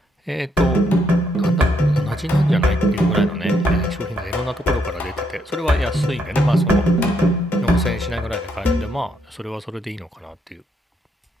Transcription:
0.57 F3, bombo rim, bombo low, cowbell, djembe bass
0.75 G3, cowbell
0.86 G3
0.91 F3, djembe slap
1.09 F3, bombo rim, cowbell, djembe tone
1.27 bombo rim
1.35 G3
1.44 F3, bombo rim, cowbell
1.61 C3, bombo rim, bombo low, djembe slap, djembe bass
1.78 D3, bombo rim, cowbell, djembe slap
1.96 C3, cowbell
2.12 bombo rim, djembe tone
2.29 D3, cowbell, djembe slap
2.46 F3, bombo rim
2.63 bombo rim, bombo low, cowbell, djembe bass
2.81 G3, cowbell
2.98 F3, djembe slap
3.14 G3, bombo rim, cowbell, djembe tone
3.32 bombo rim
3.45 G3
3.49 F3, bombo rim, cowbell
3.65 F3, bombo rim, bombo low, djembe slap, djembe bass
3.82 bombo rim, cowbell, djembe slap
4.01 cowbell
4.16 bombo rim, djembe tone
4.33 cowbell, djembe slap
4.52 bombo rim
4.66 bombo rim, bombo low, cowbell, djembe bass
4.85 cowbell
5.00 djembe slap
5.17 bombo rim, cowbell, djembe tone
5.35 bombo rim
5.52 bombo rim, cowbell
5.68 bombo rim, bombo low, djembe slap, djembe bass
5.85 bombo rim, cowbell, djembe slap
5.94 D3
6.03 C3, cowbell
6.19 bombo rim, djembe tone
6.36 D3, cowbell, djembe slap
6.53 F3, bombo rim
6.69 G3, bombo rim, bombo low, cowbell, djembe bass
6.86 F3, cowbell
6.98 A#3
7.02 G3, djembe slap
7.19 F3, bombo rim, cowbell, djembe tone
7.52 G3, cowbell
7.68 F3, bombo rim, bombo low, djembe slap, djembe bass
7.84 bombo rim, cowbell, djembe bass
8.00 cowbell, djembe bass
8.17 bombo rim, djembe bass
8.33 bombo rim, cowbell, djembe slap
8.48 djembe slap
8.65 A#3, bombo low, cowbell, djembe bass

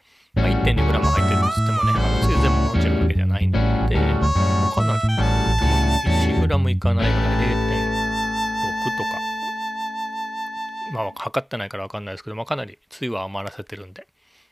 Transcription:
0.36 A1 A2 G3 C#4 F#4
0.63 A1
0.76 D2 A2 G3 C#4 F#4
1.03 D2 C#5
1.17 F#2 A2 G3 C#4 F#4 E5
1.42 E5
1.57 A2
1.80 A2 D5
1.95 A1 A2 G3 C#4 F#4 C5
2.22 A1 C#5
2.34 C#2 A2 G3 C#4 F#4
2.74 E2 A2 G3 C#4 F#4
3.01 E2
3.15 F#2
3.41 F#2
3.53 A1 A2 G3 C#4 F#4
3.80 A1
3.94 D2 A2 G3 C#4 F#4
4.21 D2 C#5
4.35 F#2 A2 G3 C#4 F#4
4.77 A2 E5
5.03 A2
5.08 G5
5.18 A1 A2 G3 C#4 F#4
5.22 A5
5.46 A1
5.61 C#2 A2 G3 C#4 F#4
6.06 E2 A2 G3 C#4 F#4
6.37 E2
6.53 F#2
6.84 F#2
6.99 A1 A3 C#4 G4 B4 A5

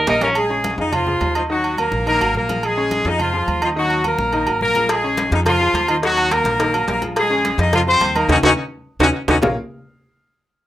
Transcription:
Already playing: D#4 D#5 D#6
0.07 A#1 A#3 D#4 A#4, cowbell, high conga, low timbale
0.21 F3 A#3 C#4 F4 A#4 F5, high conga, low timbale, low agogo
0.35 G#3 G#4, high conga, low agogo
0.50 C#3 C#4 C#5, high conga
0.64 high conga, low agogo
0.78 F2 F3 D#4 F4 G#4 D#5
0.93 F3 F4, high conga, low conga, low agogo
1.07 F3 F4 G#4, high conga, low conga
1.21 D#2, high conga, low timbale, low agogo
1.35 D#3 F3 D#4 F4 D#5, low agogo
1.49 D#3 F#3 D#4 F#4 D#5, high conga
1.63 high conga, low agogo
1.77 F#3 A#3 F#4 A#4, high conga, low agogo
1.92 A#1, high conga
2.06 D#3 A#3 D#4 A#4 D#5, high conga, low agogo
2.20 G#1 F#3 F#4 A#4, high conga, low agogo
2.34 A#1 A#3 A#4, high conga
2.49 F3 F4 G#4, high conga, low agogo
2.63 G#3 G#4, high conga, low agogo
2.77 C#3 C#4 C#5, high conga
2.91 high conga, low agogo
3.05 F2 F3 D#4 F4 G#4 D#5
3.20 F3 F4, high conga, low conga, low agogo
3.34 F3 F4 G#4, high conga
3.48 D#2, high conga, low agogo
3.62 D#3 F3 D#4 F4 D#5, low agogo
3.76 D#3 F#3 D#4 F#4 D#5, high conga
3.90 high conga, low agogo
4.04 F#3 A#3 F#4 A#4, high conga, low agogo
4.18 A#1, high conga
4.33 D#3 D#4 D#5, high conga, low agogo
4.47 G#1 F#3 F#4 A#4, high conga, low agogo
4.61 A#1 A#3 A#4, high conga
4.75 F3 F4 G#4, high conga, low agogo
4.89 G#3 G#4, cowbell, high conga, low agogo
5.03 C#3 C#4 C#5, high conga
5.17 cowbell, high conga, low agogo
5.31 F2 F3 D#4 F4 G#4 D#5, cowbell
5.46 F3 F4, cowbell, high conga, low conga, low agogo
5.60 F3 F4 G#4
5.73 D#2, cowbell, high conga, low agogo
5.88 D#3 F3 D#4 F4 D#5, low agogo
6.02 D#3 F#3 D#4 F#4 D#5, cowbell, high conga
6.17 high conga, low agogo
6.31 F#3 A#3 F#4 A#4, cowbell, high conga, low agogo
6.44 A#1, cowbell, high conga
6.59 D#3 D#4 D#5, cowbell, high conga, low agogo
6.73 F#3 F#4 A#4, high conga, low agogo
6.87 A#1 A#3 A#4, cowbell, high conga, low timbale
7.02 F3 F4 G#4, high conga, low agogo
7.16 G#3 G#4, cowbell, high conga, low agogo
7.30 C#3 C#4 C#5, high conga
7.45 cowbell, high conga, low agogo
7.58 F2 F3 D#4 F4 G#4 D#5, cowbell
7.73 F3 F4, cowbell, high conga, low conga, low agogo
7.87 F3 C4 F4 G#4 C5, high conga
8.01 D#2, cowbell, high conga, low agogo
8.15 D#3 A#3 D#4 A#4 D#5, high conga, low agogo
8.29 D#2 C#4 D#4 F#4, cowbell, low conga, high timbale
8.43 D#2 C#4 D#4 F#4, cowbell, low conga, high timbale
8.99 D#2 C#4 D#4 F#4, cowbell, low conga, high timbale
9.28 D#2 C#4 D#4 F#4, cowbell, low conga, high timbale
9.42 A#1 A#3 F4 G#4 A#4 C#5 F5, low bongo, low conga, low timbale

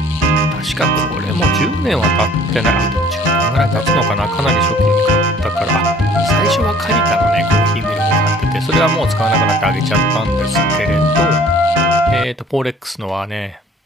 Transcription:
Already playing: D#2
0.21 D#2 D#4 G#4 C5 G#5, high conga, short guiro
0.36 D#5, short guiro
0.51 C2, long guiro
0.67 C2
0.82 D#4 G4 C5, high conga, short guiro
0.97 short guiro
1.12 G2, long guiro
1.29 high conga
1.42 G2 D#4 G4 C5, high conga, short guiro
1.58 short guiro
1.73 F2, long guiro
1.89 F2
2.02 F4 G#4 C5, high conga, short guiro
2.19 short guiro
2.34 C2, high conga, long guiro
2.49 high conga
2.64 C2 F4 G#4 C5, low conga, short guiro
2.79 low conga, short guiro
2.94 F2 C5, long guiro
3.11 D#5
3.25 F4 G#4 C5 F5, high conga, short guiro
3.40 D#5, short guiro
3.56 G#2 F5, low conga, long guiro
3.72 C#5, high conga
3.86 G#2 F4 G#4 C5, high conga, short guiro
4.01 G#4, short guiro
4.17 F2 A#4, long guiro
4.46 F4 G#4 C5, high conga, short guiro
4.63 short guiro
4.78 G#2, low conga, long guiro
5.08 G#2 F4 G#4 C5, high conga, short guiro
5.23 short guiro
5.38 F2 D#5, long guiro
5.56 F5
5.68 F4 G#4 C5 G5, high conga, short guiro
5.84 F5, short guiro
5.99 G#2 G#5, low conga, long guiro
6.15 F5, high conga
6.29 G#2 F4 G#4 C5 D#5, high conga, short guiro
6.45 C#5, short guiro
6.60 F2 D#5, long guiro
6.90 F4 G#4 C5 F5, high conga, short guiro
7.06 short guiro
7.20 G#2, low conga, long guiro
7.36 high conga
7.50 G#2 F4 G#4 C5, high conga, low conga, short guiro
7.66 short guiro
7.81 G#2 D#5, long guiro
7.99 G5
8.11 D#4 G#4 C5 G#5, high conga, short guiro
8.27 G5, short guiro
8.42 C3 G#5, low conga, long guiro
8.72 C3 D#4 G#4 C5, high conga, short guiro
8.88 short guiro
9.03 G#2 D#5, low conga, long guiro
9.19 G5
9.33 D#4 G#4 C5 G#5, high conga, short guiro
9.49 G5, short guiro
9.64 C3 G#5, low conga, long guiro
9.79 high conga
9.94 C3 D#4 G#4 C5, high conga, low conga, short guiro
10.10 short guiro
10.25 C2 C5, long guiro
10.40 D#5
10.55 D#4 G4 C5 F5, high conga, short guiro
10.70 D#5, short guiro
10.85 D#2, low conga, long guiro
11.01 high conga
11.15 D#2 D#4 G4 C5 F5, high conga, short guiro
11.31 short guiro
11.46 F2 F5, long guiro
11.76 F4 G#4 C5, high conga, short guiro
11.91 short guiro
12.06 G#2, low conga, long guiro

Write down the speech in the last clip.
確かこれも10年は経ってない、あ、でも10年ぐらい経つのかな、かなり初期に買ったから、あ、最初はカリタのね、コーヒーミルを買ってて、それはもう使わなくなってあげちゃったんですけれど、えっ、ー、と、ポーレックスのはね、